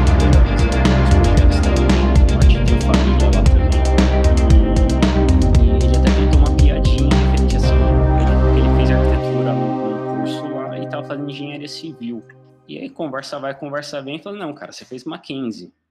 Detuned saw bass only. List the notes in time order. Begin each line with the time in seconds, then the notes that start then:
0.07 C2
0.20 C2
0.33 C2
0.46 G1
0.59 G1
0.72 C2
0.85 C2
0.98 C2
1.11 C2
1.24 G1
1.37 C2
1.50 C2
1.64 C2
1.77 C2
1.90 C2
2.03 C2
2.16 C2
2.29 C2
2.42 C2
2.55 G1
2.68 G1
2.81 C2
2.94 C2
3.07 C2
3.20 C2
3.33 G1
3.46 C2
3.59 C2
3.72 C2
3.85 C2
3.98 C2
4.11 C2
4.24 C2
4.37 C2
4.50 C2
4.63 G1
4.76 G1
4.89 C2
5.02 C2
5.16 C2
5.29 C2
5.42 G1
5.55 C2
5.68 C2
5.81 C2
5.94 C2
6.07 C2
6.20 C2
6.33 C2
6.46 C2
6.59 C2
6.72 G1
6.85 G1
6.98 C2
7.11 C2
7.24 C2
7.37 C2
7.50 G1
7.63 C2